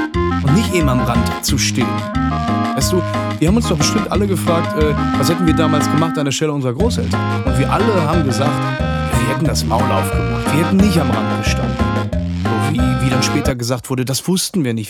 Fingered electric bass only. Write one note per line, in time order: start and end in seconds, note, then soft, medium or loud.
0.15 0.68 F2 medium
0.81 1.08 C2 medium
1.15 1.28 F2 medium
1.48 2.01 G#2 medium
2.15 2.41 D#2 medium
2.48 2.61 G#2 medium
2.81 3.34 G#2 medium
3.48 3.74 D#2 medium
3.80 3.94 G#2 medium
4.14 4.67 G#2 medium
4.81 5.07 D#2 medium
5.14 5.27 G#2 medium
5.47 6.00 G#2 medium
6.80 7.13 F2 medium
7.13 7.40 G#2 medium
7.46 7.73 C2 loud
7.80 8.06 G#2 medium
8.13 8.46 G#2 medium
8.46 8.73 C3 medium
8.79 9.06 D#2 loud
9.13 9.39 C3 medium
9.46 9.79 D#2 medium
9.79 10.06 G2 loud
10.13 10.39 A#1 loud
10.46 10.72 G2 medium
10.80 11.13 F2 medium
11.13 11.39 G#2 medium
11.46 11.72 C2 loud
11.79 12.05 G#2 medium
12.12 12.45 F2 medium
12.45 12.72 G#2 medium
12.79 13.05 C2 loud
13.12 13.38 G#2 medium
13.45 13.51 G#2 medium